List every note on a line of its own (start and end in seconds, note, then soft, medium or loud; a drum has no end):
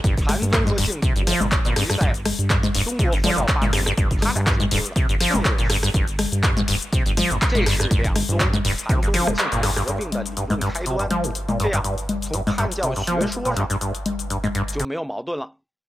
0.04 0.36 G1 loud
0.04 0.15 G2 medium
0.04 kick loud
0.04 closed hi-hat medium
0.04 shaker medium
0.17 kick medium
0.17 closed hi-hat soft
0.17 shaker soft
0.29 cross-stick medium
0.29 open hi-hat loud
0.29 low conga medium
0.42 0.73 G2 loud
0.42 closed hi-hat soft
0.42 shaker medium
0.53 0.61 G2 medium
0.53 kick loud
0.53 cross-stick medium
0.53 clap loud
0.53 closed hi-hat medium
0.53 shaker medium
0.67 0.70 G#2 loud
0.67 closed hi-hat soft
0.67 low conga loud
0.67 shaker soft
0.78 0.87 D1 medium
0.78 0.85 G2 loud
0.78 open hi-hat loud
0.92 shaker medium
1.02 1.13 C3 medium
1.02 kick loud
1.02 closed hi-hat medium
1.02 shaker medium
1.16 1.33 G1 medium
1.16 1.22 G2 medium
1.16 closed hi-hat soft
1.16 shaker soft
1.27 1.42 F3 loud
1.27 cross-stick soft
1.27 open hi-hat loud
1.40 1.57 G1 medium
1.40 1.47 G2 medium
1.40 closed hi-hat soft
1.40 low conga medium
1.40 shaker medium
1.52 kick loud
1.52 clap loud
1.52 closed hi-hat medium
1.52 shaker medium
1.65 1.73 G1 medium
1.65 1.74 A#2 medium
1.65 closed hi-hat soft
1.65 shaker soft
1.76 1.84 G2 loud
1.76 cross-stick medium
1.76 open hi-hat loud
1.90 1.96 G2 loud
1.90 cross-stick medium
1.90 open hi-hat medium
1.90 shaker medium
2.01 2.32 G1 loud
2.01 2.12 G2 medium
2.01 kick loud
2.01 closed hi-hat medium
2.01 shaker medium
2.14 closed hi-hat soft
2.14 shaker soft
2.25 cross-stick medium
2.25 open hi-hat loud
2.25 low conga medium
2.39 2.69 G2 loud
2.39 closed hi-hat soft
2.39 shaker medium
2.50 2.57 G2 medium
2.50 kick loud
2.50 cross-stick medium
2.50 clap loud
2.50 closed hi-hat medium
2.50 shaker medium
2.63 2.67 G#2 loud
2.63 closed hi-hat soft
2.63 low conga medium
2.63 shaker soft
2.74 2.84 D1 loud
2.74 2.82 G2 loud
2.74 open hi-hat loud
2.88 closed hi-hat soft
2.88 shaker medium
2.99 3.10 C3 medium
2.99 kick loud
2.99 closed hi-hat medium
2.99 shaker medium
3.12 3.29 G1 loud
3.12 3.19 G2 medium
3.12 closed hi-hat soft
3.12 shaker soft
3.24 3.39 F3 loud
3.24 cross-stick soft
3.24 open hi-hat loud
3.24 low conga medium
3.37 3.45 G1 medium
3.37 3.43 G2 medium
3.37 shaker medium
3.48 kick loud
3.48 clap loud
3.48 closed hi-hat medium
3.48 shaker medium
3.62 3.92 G1 medium
3.62 3.71 A#2 medium
3.62 closed hi-hat soft
3.62 low conga loud
3.62 shaker soft
3.73 3.80 G2 loud
3.73 cross-stick medium
3.73 open hi-hat loud
3.86 3.92 G2 loud
3.86 cross-stick medium
3.86 closed hi-hat soft
3.86 shaker medium
3.97 4.29 G1 loud
3.97 4.08 G2 medium
3.97 kick loud
3.97 closed hi-hat medium
3.97 shaker medium
4.11 kick medium
4.11 closed hi-hat soft
4.11 shaker soft
4.22 cross-stick medium
4.22 open hi-hat loud
4.22 low conga medium
4.35 4.66 G2 loud
4.35 closed hi-hat soft
4.35 shaker medium
4.47 4.54 G2 medium
4.47 kick loud
4.47 cross-stick medium
4.47 clap loud
4.47 closed hi-hat medium
4.47 shaker medium
4.60 4.64 G#2 loud
4.60 closed hi-hat soft
4.60 low conga medium
4.60 shaker soft
4.71 4.81 D1 loud
4.71 4.79 G2 loud
4.71 open hi-hat loud
4.85 closed hi-hat soft
4.85 shaker medium
4.96 5.07 C3 medium
4.96 kick loud
4.96 closed hi-hat medium
4.96 shaker medium
5.09 5.26 G1 medium
5.09 5.15 G2 medium
5.09 closed hi-hat soft
5.09 shaker soft
5.20 5.35 F3 loud
5.20 cross-stick soft
5.20 open hi-hat loud
5.34 5.42 G1 medium
5.34 5.40 G2 medium
5.34 closed hi-hat soft
5.34 low conga medium
5.34 shaker medium
5.45 kick loud
5.45 clap loud
5.45 closed hi-hat medium
5.45 shaker medium
5.58 5.89 G1 medium
5.58 5.68 A#2 medium
5.58 closed hi-hat soft
5.58 shaker soft
5.70 5.77 G2 loud
5.70 cross-stick medium
5.70 open hi-hat loud
5.83 5.89 G2 loud
5.83 cross-stick medium
5.83 open hi-hat medium
5.83 shaker medium
5.94 6.26 G1 loud
5.94 6.05 G2 medium
5.94 kick loud
5.94 closed hi-hat medium
5.94 shaker medium
6.08 closed hi-hat soft
6.08 shaker soft
6.19 cross-stick medium
6.19 open hi-hat loud
6.19 low conga medium
6.32 6.63 G2 loud
6.32 closed hi-hat soft
6.32 shaker medium
6.43 6.51 G2 medium
6.43 kick loud
6.43 cross-stick medium
6.43 clap loud
6.43 closed hi-hat medium
6.43 shaker medium
6.57 6.60 G#2 loud
6.57 closed hi-hat soft
6.57 low conga medium
6.57 shaker soft
6.68 6.77 D1 medium
6.68 6.75 G2 loud
6.68 open hi-hat loud
6.81 closed hi-hat soft
6.81 shaker medium
6.93 7.04 C3 medium
6.93 kick loud
6.93 closed hi-hat medium
6.93 shaker medium
7.06 7.23 G1 loud
7.06 7.12 G2 medium
7.06 closed hi-hat soft
7.06 shaker soft
7.17 7.32 F3 loud
7.17 cross-stick soft
7.17 open hi-hat loud
7.17 low conga medium
7.30 7.38 G1 medium
7.30 7.37 G2 medium
7.30 closed hi-hat soft
7.30 shaker medium
7.42 kick loud
7.42 clap loud
7.42 closed hi-hat medium
7.42 shaker medium
7.55 7.86 G1 medium
7.55 7.64 A#2 medium
7.55 closed hi-hat soft
7.55 low conga medium
7.55 shaker soft
7.66 7.74 G2 loud
7.66 cross-stick medium
7.66 open hi-hat loud
7.79 7.86 G2 loud
7.79 cross-stick medium
7.79 closed hi-hat soft
7.79 shaker medium
7.91 8.23 G1 loud
7.91 8.02 G2 medium
7.91 kick loud
7.91 closed hi-hat medium
7.91 shaker medium
8.04 kick medium
8.04 closed hi-hat soft
8.04 shaker soft
8.16 cross-stick medium
8.16 open hi-hat loud
8.16 low conga medium
8.29 8.59 G2 loud
8.29 closed hi-hat soft
8.29 shaker medium
8.40 8.47 G2 medium
8.40 kick loud
8.40 cross-stick medium
8.40 clap loud
8.40 closed hi-hat medium
8.40 shaker medium
8.53 8.57 G#2 loud
8.53 closed hi-hat soft
8.53 low conga medium
8.53 shaker soft
8.65 8.74 D1 medium
8.65 8.72 G2 loud
8.65 open hi-hat loud
8.78 closed hi-hat soft
8.78 shaker medium
8.89 9.00 C3 medium
8.89 kick loud
8.89 closed hi-hat medium
8.89 shaker medium
9.02 9.19 G1 medium
9.02 9.09 G2 medium
9.02 closed hi-hat soft
9.02 shaker soft
9.14 9.29 F3 loud
9.14 cross-stick soft
9.14 open hi-hat loud
9.27 9.35 F1 medium
9.27 9.33 G2 medium
9.27 cross-stick medium
9.27 low conga medium
9.27 shaker medium
9.39 clap loud
9.39 closed hi-hat medium
9.39 shaker medium
9.52 9.82 G1 medium
9.52 9.61 A#2 medium
9.52 closed hi-hat soft
9.52 shaker soft
9.63 9.70 G2 loud
9.63 cross-stick medium
9.63 open hi-hat loud
9.76 9.83 G2 loud
9.76 cross-stick medium
9.76 open hi-hat medium
9.76 shaker medium
9.88 14.85 G1 medium
9.88 9.99 G2 medium
9.88 closed hi-hat medium
9.88 shaker medium
10.01 closed hi-hat soft
10.01 shaker soft
10.12 closed hi-hat medium
10.12 low conga medium
10.26 closed hi-hat soft
10.26 shaker medium
10.37 10.44 G2 medium
10.37 closed hi-hat medium
10.37 shaker medium
10.50 10.54 G#2 loud
10.50 closed hi-hat soft
10.50 low conga medium
10.50 shaker soft
10.61 10.69 G2 loud
10.61 closed hi-hat medium
10.75 closed hi-hat soft
10.75 shaker medium
10.86 10.97 C3 medium
10.86 closed hi-hat medium
10.86 shaker soft
10.99 11.06 G2 medium
10.99 closed hi-hat soft
10.99 shaker soft
11.11 11.25 F3 loud
11.11 closed hi-hat medium
11.11 low conga medium
11.24 11.30 G2 medium
11.24 closed hi-hat soft
11.24 shaker medium
11.35 closed hi-hat medium
11.35 shaker medium
11.48 11.58 A#2 medium
11.48 closed hi-hat soft
11.48 low conga medium
11.48 shaker soft
11.60 11.67 G2 medium
11.60 closed hi-hat medium
11.73 11.79 G2 loud
11.73 closed hi-hat soft
11.73 shaker medium
11.84 11.95 G2 medium
11.84 closed hi-hat medium
11.84 shaker medium
11.98 closed hi-hat soft
11.98 shaker soft
12.09 closed hi-hat medium
12.09 low conga medium
12.22 closed hi-hat soft
12.22 shaker medium
12.34 12.41 G2 medium
12.34 closed hi-hat medium
12.34 shaker medium
12.47 12.51 G#2 loud
12.47 closed hi-hat soft
12.47 low conga medium
12.47 shaker soft
12.58 12.65 G2 loud
12.58 closed hi-hat medium
12.72 closed hi-hat soft
12.72 shaker medium
12.83 12.94 C3 medium
12.83 closed hi-hat medium
12.83 shaker medium
12.96 13.02 G2 medium
12.96 closed hi-hat soft
12.96 shaker soft
13.07 13.22 F3 loud
13.07 closed hi-hat medium
13.21 13.27 G2 medium
13.21 closed hi-hat soft
13.21 low conga medium
13.21 shaker medium
13.32 closed hi-hat medium
13.32 shaker soft
13.45 13.54 A#2 medium
13.45 closed hi-hat soft
13.45 shaker soft
13.56 13.64 G2 loud
13.56 closed hi-hat medium
13.70 13.76 G2 loud
13.70 closed hi-hat soft
13.70 shaker medium
13.81 13.92 G2 medium
13.81 closed hi-hat medium
13.81 shaker medium
13.95 closed hi-hat soft
13.95 shaker soft
14.06 closed hi-hat medium
14.06 low conga medium
14.19 closed hi-hat soft
14.19 shaker medium
14.30 14.38 G2 medium
14.30 closed hi-hat medium
14.30 shaker medium
14.44 14.47 G#2 loud
14.44 closed hi-hat soft
14.44 low conga medium
14.44 shaker soft
14.55 14.62 G2 loud
14.55 closed hi-hat medium
14.68 closed hi-hat soft
14.68 shaker medium
14.79 14.85 C3 medium
14.79 closed hi-hat medium
14.79 shaker soft